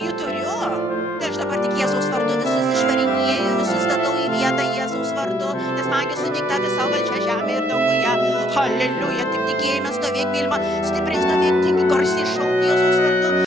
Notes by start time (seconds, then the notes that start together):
Already playing: F3 A4 C5
0.26 G2 E5
0.57 A2 F3 F4 D5
0.89 A2 C5
1.20 G2 G3 D4 A#4
1.51 A#2 D5
1.82 D3 C5
2.12 D3 A#3 D5
2.43 C3 C4 E4 E5
2.73 A2 F5
3.04 G2 G4 E5
3.35 A#2 G3 E5
3.65 A2 F3 A4 F5
3.98 E5
4.27 C3 A3 F4 F5
4.58 C3 F4
4.90 A2 E3 E4 E5
5.21 B2 G3
5.53 C3 F3 A4 C5
5.84 C3 E3
6.15 B2 D3 B4 D5
6.24 E5
6.32 D5
6.47 B2 G3
6.78 A2 F3 D5
7.09 G3 D5
7.40 G#2 G#3 E5
7.71 C3 A3
8.02 B2 G#3
8.33 B2 G#3 B4
8.64 C3 A3 A4 C5
8.96 E3 G3
9.26 A2 A3 C5
9.58 G2
9.87 G2 B3 G4 E5
10.19 B4
10.50 E2 G3 A4
10.82 G4
11.12 F#2 A3 F#4 A5
11.44 B4
11.74 A3 A4 F#5
12.05 A2 C5
12.36 B2 F#3 D#5 F#5
12.67 E5
12.98 D#5
13.29 F#2 D#5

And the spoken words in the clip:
jį turiu. Tai aš dabar tik Jėzaus vardu visus išvarinėjau, visus statau į vietą Jėzaus vardu, nes mangi suteikta visa valdžia žemė ir danguje. Haleliuja, tik tikėjime stovėk Vilma, stipriai stovėk, tingi garsiai šauk Jėzaus vardu